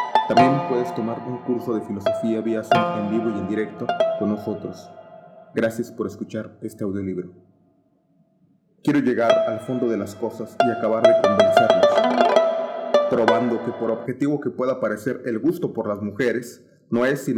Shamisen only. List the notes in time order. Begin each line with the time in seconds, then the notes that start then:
Already playing: B5
0.15 A5
0.37 F5
2.06 E5
2.71 F5
3.38 E5
3.89 F5
4.00 E5
9.30 E5
10.60 F5
11.04 E5
11.24 D5
11.39 E5
11.57 F5
11.70 E5
11.83 D5
11.92 F3 A3
11.97 E5
12.04 B3
12.10 D4 E4
12.18 F4 F5
12.25 A4
12.29 B4 D5
12.36 E5
12.94 D5
13.28 B4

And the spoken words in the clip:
También puedes tomar un curso de filosofía vía Zoom en vivo y en directo con nosotros. Gracias por escuchar este audiolibro. Quiero llegar al fondo de las cosas y acabar de convencerlos probando que por objetivo que pueda parecer el gusto por las mujeres, no es, sin